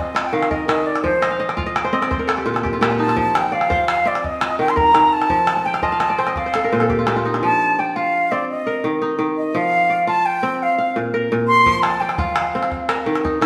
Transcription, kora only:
0.00 1.60 C4 medium
0.00 0.14 F4 medium
0.00 0.63 C5 medium
0.00 0.39 D5 medium
0.15 1.57 F4 medium
0.33 0.67 D#3 medium
0.51 1.78 A#4 medium
0.68 1.09 D#3 medium
1.04 2.16 F3 medium
1.22 1.39 D#5 medium
1.30 1.56 F5 medium
1.40 1.66 D#5 medium
1.49 1.72 D5 medium
1.57 2.45 F4 medium
1.57 2.57 F5 medium
1.66 1.93 D#5 medium
1.76 1.99 D5 medium
1.84 2.10 C5 medium
1.93 3.73 C4 medium
1.93 3.00 D#5 medium
2.02 3.05 D5 medium
2.11 3.29 C5 medium
2.19 2.60 A#4 medium
2.27 2.52 A4 medium
2.37 2.63 G4 medium
2.46 2.80 A#2 medium
2.46 2.72 F4 medium
2.54 2.87 A4 medium
2.63 2.81 G4 medium
2.73 2.90 F4 medium
2.81 3.22 A#2 medium
2.81 4.22 G4 medium
2.90 3.08 F4 medium
2.99 3.58 D#4 medium
3.08 3.69 F4 medium
3.16 4.29 F3 medium
3.52 4.65 D5 medium
3.70 4.41 F4 medium
3.70 4.89 C5 medium
4.05 5.85 C4 medium
4.41 5.82 F4 medium
4.59 4.93 D#3 medium
4.76 5.63 A#4 medium
4.94 5.35 D#3 medium
5.30 6.41 F3 medium
5.57 6.44 A5 medium
5.66 6.59 G5 medium
5.74 5.92 F5 medium
5.83 6.98 F4 medium
5.83 6.00 D#5 medium
5.92 6.92 F5 medium
6.00 6.27 D#5 medium
6.10 6.33 D5 medium
6.18 7.98 C4 medium
6.18 6.46 C5 medium
6.27 7.40 D#5 medium
6.37 7.31 D5 medium
6.46 6.72 C5 medium
6.55 6.78 A4 medium
6.64 6.87 A#4 medium
6.72 7.07 A#2 medium
6.72 7.91 C5 medium
6.81 7.14 A4 medium
6.90 7.07 G4 medium
6.99 7.16 F4 medium
7.08 7.47 A#2 medium
7.08 8.49 G4 medium
7.16 7.96 F4 medium
7.25 7.85 D#4 medium
7.34 8.90 D4 medium
7.43 8.53 F3 medium
7.79 8.90 D5 medium
7.96 9.47 F4 medium
8.32 10.12 C4 medium
8.67 9.94 A#4 medium
8.84 9.17 D#3 medium
9.02 9.96 D#4 medium
9.19 9.59 D#3 medium
9.55 10.65 F3 medium
9.90 11.01 D5 medium
10.07 11.59 F4 medium
10.43 12.23 C4 medium
10.78 11.78 F5 medium
10.96 11.31 A#2 medium
11.14 12.41 A#4 medium
11.32 11.71 A#2 medium
11.66 12.76 F3 medium
12.01 13.12 D5 medium
12.19 13.45 F4 medium
12.55 13.45 C4 medium
12.89 13.45 A#4 medium
13.06 13.40 D#3 medium
13.24 13.45 D#4 medium
13.41 13.45 D#3 medium

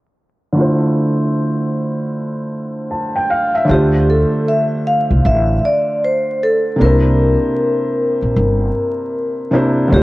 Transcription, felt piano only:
0.53 3.62 D3 medium
0.53 3.63 A3 medium
0.57 3.65 E4 medium
0.57 3.66 F4 medium
0.61 3.67 C5 medium
2.91 3.14 A5 medium
3.16 3.29 G5 medium
3.30 3.53 F5 medium
3.55 3.92 E5 medium
3.65 6.74 D3 medium
3.65 6.75 A3 soft
3.69 6.76 D4 medium
3.69 6.77 F4 soft
3.73 6.78 C5 medium
6.76 9.47 C3 medium
6.76 9.48 A#3 soft
6.80 9.49 D4 soft
6.80 9.50 E4 soft
6.84 9.51 C5 medium
9.51 9.91 C3 medium
9.51 9.91 A#3 soft
9.51 9.90 D4 medium
9.51 9.92 E4 medium
9.51 9.93 C5 medium
9.88 10.02 D3 medium
9.88 10.02 A3 medium
9.92 10.02 D4 medium
9.92 10.02 F4 medium
9.96 10.02 C5 medium

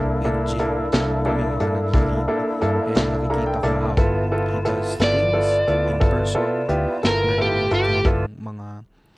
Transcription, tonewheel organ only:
0.00 3.93 A#3 medium
0.00 3.93 D4 medium
0.00 3.93 E4 medium
0.00 3.94 A4 medium
3.99 8.01 B3 medium
3.99 8.01 E4 medium
3.99 8.01 F4 medium
3.99 8.01 A5 medium
8.05 8.27 D4 medium
8.05 8.27 F4 medium
8.05 8.27 D5 medium
8.05 8.27 A5 medium

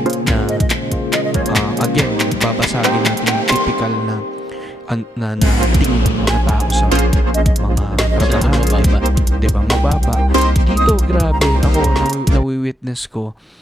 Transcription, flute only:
0.49 0.56 D#5 medium
0.60 0.66 D#5 medium
1.13 1.20 D#5 medium
1.24 1.31 D#5 medium
1.34 1.42 C#5 medium
1.46 1.52 C#5 medium
2.84 2.98 G5 medium
3.06 3.13 G5 medium
3.17 3.24 G5 medium
3.27 3.41 G5 medium
3.49 3.62 C6 medium
6.27 6.41 G#5 loud
6.49 6.56 G#5 medium
6.60 6.66 G#5 medium
6.70 6.84 G#5 medium
7.34 7.42 D#5 medium
7.46 7.52 D#5 medium
7.99 8.06 D#5 medium
8.10 8.16 D#5 medium
8.20 8.27 C#5 medium
8.32 8.38 C#5 medium
9.70 9.84 G5 loud
9.91 9.99 G5 medium
10.03 10.09 G5 medium
10.13 10.27 G5 medium
10.34 10.48 C6 medium
10.77 10.91 D#6 medium
11.31 11.39 A#5 medium
11.41 11.55 A#5 medium
11.74 12.10 A#5 medium

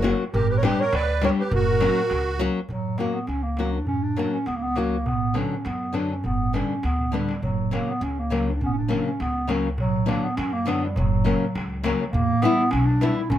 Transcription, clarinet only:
0.35 0.53 A#4 medium
0.51 0.59 B4 medium
0.58 0.65 C#5 medium
0.63 0.82 B4 medium
0.80 0.97 C#5 medium
0.96 1.24 D5 loud
1.25 1.31 C#5 medium
1.41 1.55 B4 medium
1.53 2.41 A#4 loud
2.70 3.00 F#3 medium
2.98 3.15 A#3 medium
3.13 3.29 B3 medium
3.27 3.44 C#4 medium
3.43 3.74 A#3 medium
3.72 3.87 D4 medium
3.87 4.04 C#4 loud
4.03 4.34 D4 medium
4.32 4.49 C#4 medium
4.47 4.57 B3 medium
4.55 4.64 A#3 medium
4.62 4.78 B3 medium
4.76 5.08 A#3 medium
5.07 5.38 B3 medium
5.37 5.68 C#4 medium
5.67 5.95 B3 medium
5.95 6.10 D4 medium
6.11 6.27 C#4 medium
6.25 6.56 B3 medium
6.54 6.87 C#4 medium
6.85 7.16 B3 medium
7.14 7.42 G3 medium
7.43 7.75 F#3 medium
7.74 7.90 A#3 medium
7.89 8.04 B3 medium
8.03 8.21 C#4 medium
8.19 8.51 A#3 medium
8.49 8.52 D4 medium
8.56 8.62 D4 medium
8.62 8.71 B3 medium
8.62 8.67 C#4 medium
8.70 8.77 C#4 medium
8.78 9.05 D4 medium
9.07 9.22 C#4 medium
9.21 9.50 B3 medium
9.79 10.09 F#3 medium
10.07 10.25 A#3 medium
10.24 10.38 B3 medium
10.36 10.54 C#4 loud
10.53 10.69 A#3 medium
10.68 10.85 B3 medium
10.84 10.99 G3 medium
10.97 11.84 F#3 medium
11.85 11.91 F#3 medium
11.99 12.13 F#3 medium
12.12 12.43 A#3 loud
12.42 12.72 B3 loud
12.71 12.87 C#4 loud
12.85 13.15 D4 loud
13.15 13.31 E4 medium
13.30 13.38 C#4 loud

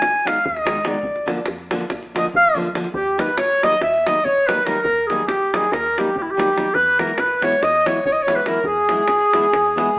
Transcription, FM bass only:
0.02 0.28 G#1 loud
0.45 0.80 D#2 loud
1.04 1.30 A#1 medium
1.48 1.74 F2 loud
1.91 2.18 A#1 loud
2.35 2.70 F2 medium
2.94 3.20 D#2 loud
3.38 3.64 A#1 medium
3.81 4.07 D#2 medium
4.25 4.60 A#1 medium
4.84 5.11 D#2 loud
5.28 5.54 A#1 loud
5.72 5.98 D#2 loud
6.15 6.51 A#1 loud
6.75 7.01 E2 loud
7.19 7.45 B1 medium
7.62 7.89 E2 loud
8.06 8.42 B1 medium
8.65 8.91 E2 loud
9.09 9.35 B1 medium
9.53 9.79 E2 loud

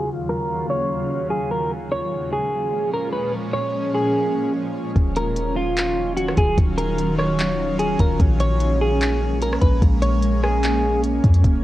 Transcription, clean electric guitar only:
0.29 0.67 A#4 medium
0.70 1.27 C#5 medium
1.30 1.50 G#4 medium
1.51 1.70 A#4 medium
1.92 2.30 C#5 medium
2.33 2.90 G#4 medium
2.94 3.12 A#4 medium
3.13 3.32 B4 medium
3.53 3.92 C#5 medium
3.94 4.51 G#4 medium
5.16 5.54 A#4 medium
5.56 6.13 F4 medium
6.17 6.36 F#4 medium
6.38 6.57 G#4 medium
6.78 7.16 A#4 medium
7.18 7.76 C#5 medium
7.79 7.99 G#4 medium
8.00 8.19 A#4 medium
8.40 8.78 C#5 medium
8.81 9.38 G#4 medium
9.42 9.61 A#4 medium
9.61 9.81 B4 medium
10.02 10.40 C#5 medium
10.43 11.00 G#4 medium

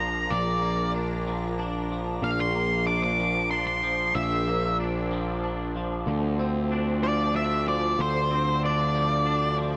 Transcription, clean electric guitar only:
0.00 0.30 A#2 soft
0.00 1.27 F3 soft
0.00 0.62 A#3 medium
0.00 0.94 D4 soft
0.30 2.22 A#2 medium
0.62 2.55 A#3 medium
0.94 1.58 D4 medium
1.27 1.91 F3 medium
1.59 2.87 D4 medium
1.91 3.19 F3 medium
2.22 3.83 A#2 medium
2.55 4.15 A#3 medium
2.87 3.51 D4 medium
3.19 3.83 F3 medium
3.52 4.79 D4 medium
3.83 5.11 F3 medium
4.15 5.75 A#2 medium
4.47 6.07 A#3 medium
4.80 5.43 D4 medium
5.12 5.75 F3 medium
5.44 6.42 D4 medium
5.76 7.03 F3 soft
6.07 7.67 D3 medium
6.39 7.99 C4 medium
6.71 7.35 D4 medium
7.03 7.67 F3 medium
7.35 8.63 D4 medium
7.67 8.94 F3 medium
7.99 9.58 D3 medium
8.31 9.77 C4 medium
8.63 9.25 D4 medium
8.95 9.58 F3 medium
9.26 9.77 D4 medium
9.58 9.77 F3 medium

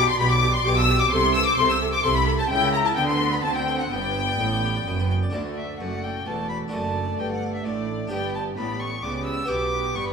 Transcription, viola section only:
0.20 0.28 G4 medium
0.43 0.51 G4 medium
0.65 0.73 G4 medium
0.88 0.96 G4 medium
1.11 1.19 A4 medium
1.35 1.43 A4 medium
1.58 1.66 A4 medium
1.81 1.89 A4 medium
2.04 2.12 A4 medium
2.28 2.36 A4 medium
2.52 2.94 E4 medium
2.98 3.44 B3 medium
3.44 3.91 C4 medium
3.91 5.11 B3 medium
5.33 5.76 A3 soft
5.79 6.25 A3 soft
6.26 6.71 A3 soft
6.72 7.63 A3 soft
7.65 8.10 A3 soft
8.11 8.56 B3 soft
8.57 9.02 B3 soft
9.04 9.48 B3 soft
9.49 10.12 B3 soft

